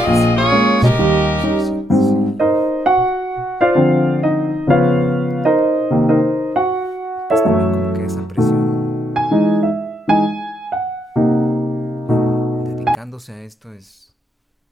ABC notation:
X:1
M:4/4
L:1/8
Q:"Swing" 1/4=130
K:Eb
V:1 name="Saxophone section"
[CFAe] [B,FA_d]2 [_DGBe]4 z | [K:Cphr] z8 | z8 | z8 |
z8 | z8 | z8 |]
V:2 name="Grand piano"
z8 | [K:Cphr] z2 [EBce]2 [_G_g]3 [Fc=df]- | [Fc=df]2 [Ee]2 [F_c_df]3 [EB=ce]- | [EBce]2 [EBce]2 [_G_g]3 [_F=Ad_f]- |
[_F=Ad_f]2 z4 z _a- | a =e2 ^g3 ^f2- | ^f z6 a |]
V:3 name="Grand piano" clef=bass
[B,,,B,,]2 [A,B,_D] z [E,,G,]2 [G,DE] z | [K:Cphr] [A,,G,C] z6 z | [=D,F,C]3 z [_D,F,_C]3 z | z [C,E,B,] z6 |
[_G,,_F,=A,]3 z [=B,,^D,A,]4 | [=E,^G,^D] z2 [E,G,D] z4 | [C,B,E]4 [=B,,=A,^D]4 |]